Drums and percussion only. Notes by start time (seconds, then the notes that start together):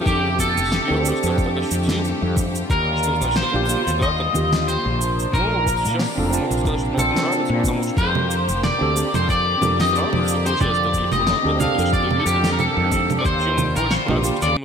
0.06 kick, shaker
0.39 kick, shaker
0.57 shaker
0.72 snare, shaker
1.05 shaker
1.23 shaker
1.38 kick, shaker
1.71 shaker
1.88 snare, high conga, shaker
2.04 shaker
2.36 kick, high conga, shaker
2.55 shaker
2.70 kick, shaker
3.03 shaker
3.22 shaker
3.36 snare, shaker
3.69 shaker
3.87 shaker
4.02 kick, shaker
4.34 high conga, shaker
4.52 snare, high conga, shaker
4.68 shaker
5.01 shaker
5.19 shaker
5.33 kick, shaker
5.66 kick, shaker
5.85 shaker
5.99 snare, shaker
6.33 shaker
6.51 shaker
6.65 kick, shaker
6.98 low conga, shaker
7.16 snare, high conga, shaker
7.32 shaker
7.64 kick, high conga, shaker
7.83 shaker
7.97 kick, shaker
8.15 low conga
8.31 shaker
8.49 shaker
8.63 snare, low conga, shaker
8.96 shaker
9.14 low conga, shaker
9.29 kick, shaker
9.62 high conga, low conga, shaker
9.79 snare, high conga, shaker
9.95 shaker
10.13 low conga
10.28 shaker
10.46 shaker
10.61 kick, low conga, shaker
10.94 kick, shaker
11.12 low conga, shaker
11.27 snare, shaker
11.60 low conga, shaker
11.79 shaker
11.93 kick, shaker
12.11 low conga
12.26 shaker
12.44 snare, high conga, shaker
12.59 low conga, shaker
12.91 kick, high conga, shaker
13.10 low conga, shaker
13.25 kick, shaker
13.58 low conga, shaker
13.76 shaker
13.91 snare, shaker
14.08 low conga
14.24 shaker
14.42 shaker